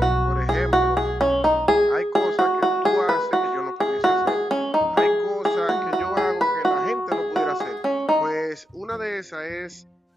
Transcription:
Already playing: B1
0.02 F#4
0.49 G#4
0.73 F#4
0.97 G#4
1.21 C#4
1.44 D#4
1.68 G#4
2.15 G#4
2.39 F#4
2.62 F#4
2.85 G#4
3.09 B4
3.33 F#4
3.80 G#4
4.04 F#4
4.27 G#4
4.51 C#4
4.74 D#4
4.97 G#4
5.45 G#4
5.69 F#4
5.93 F#4
6.17 G#4
6.41 B4
6.65 F#4
7.12 G#4
7.36 F#4
7.60 G#4
7.84 C#4
8.09 D#4

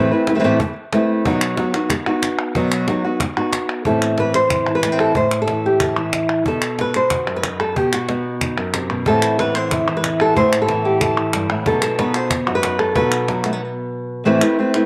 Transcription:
Already playing: A2 E3 A3 C4 E4 B4
0.11 A3 C4 E4 B4, cajon slap
0.27 A3 C4 E4 B4, cajon slap
0.35 E3 A3 C4 E4 B4
0.39 E3 A3 C4 E4 B4
0.44 A2 E3 A3 C4 E4 B4, cajon slap
0.60 muted nylon-string guitar stroke, cajon bass
0.76 cajon slap
0.93 A3 C4 E4 B4, cajon slap
1.25 B2 F#3 B3 D#4 F#4, cajon bass
1.41 clap
1.57 F#3 B3 D#4 F#4, cajon slap
1.74 B3 D#4 F#4, cajon slap, clap
1.90 muted nylon-string guitar stroke, cajon bass, clap
2.06 B3 D#4 F#4, clap
2.23 cajon slap, clap
2.55 B2 F#3 B3 D#4 F#4, cajon bass
2.72 clap
2.88 F#3 B3 D#4 F#4, cajon slap
3.04 B3 D#4 F#4, cajon slap
3.20 muted nylon-string guitar stroke, cajon bass, clap
3.37 B3 D#4 F#4, clap
3.53 cajon slap, clap
3.69 clap
3.85 A2 E3 C4 E4 A4, cajon bass
4.02 clap
4.18 E3 B4, cajon slap
4.34 C5, clap
4.50 E4, cajon bass, clap
4.66 E3 E4, clap
4.75 B4
4.83 A3, cajon slap, clap
4.92 C4
4.99 A4, clap
5.15 A2 C5, cajon bass
5.31 clap
5.42 A4
5.48 E3, cajon slap
5.64 G4, cajon slap
5.80 A4, cajon bass, clap
5.97 E3 E4
6.13 cajon slap, clap
6.29 clap
6.46 B2 B3 D#4 A4, cajon bass
6.62 clap
6.79 B4, cajon slap
6.94 C5, cajon slap, clap
7.10 F#4, cajon bass, clap
7.27 F#2 F#4, cajon slap, clap
7.36 B4
7.43 D#4, cajon slap, clap
7.60 A4, clap
7.76 B2 G4, cajon bass
7.93 F#4, cajon slap, clap
8.09 B3 D#4, cajon slap
8.41 D#4, cajon bass, clap
8.58 F#2, clap
8.74 C3, cajon slap, clap
8.90 B2, clap
9.05 A2 E3 B3 C4 E4 A4, cajon bass
9.22 B3 C4 E4, clap
9.38 E3 B3 C4 E4 B4, cajon slap
9.54 B3 C4 E4 C5, clap
9.71 E4, muted nylon-string guitar stroke, cajon bass, clap
9.88 E3 E4, clap
9.97 B4
10.04 cajon slap, clap
10.19 B3 C4 E4 A4, clap
10.36 A2 E3 B3 C4 E4 C5, cajon bass
10.52 B3 C4 E4, clap
10.62 A4
10.68 E3 B3 C4 E4, cajon slap
10.85 B3 C4 E4 G4, cajon slap
11.01 A4, muted nylon-string guitar stroke, cajon bass, clap
11.17 E3, clap
11.33 G2, cajon slap, clap
11.49 A2 B3 C4 E4, clap
11.66 B2 F#3 B3 D#4 F#4 A4, cajon bass
11.82 A4, clap
11.98 F#3 B3 D#4 F#4 B4, cajon slap
12.14 B3 D#4 F#4 C5, clap
12.30 muted nylon-string guitar stroke, cajon bass, clap
12.46 F#2 B3 D#4 F#4, cajon slap, clap
12.55 B4
12.62 B3 D#4 F#4, cajon slap, clap
12.79 A4
12.95 B2 F#3 B3 D#4 F#4 B4, cajon bass
13.12 clap
13.27 F#3 B3 D#4 F#4, cajon slap
13.44 A3 B3 D#4 F#4, cajon slap, clap
13.53 B3
14.25 A2 E3 A3 C4 E4 B4
14.41 A3 C4 E4 B4, clap
14.59 A3 C4 E4 B4
14.74 A3 C4 E4 B4, clap

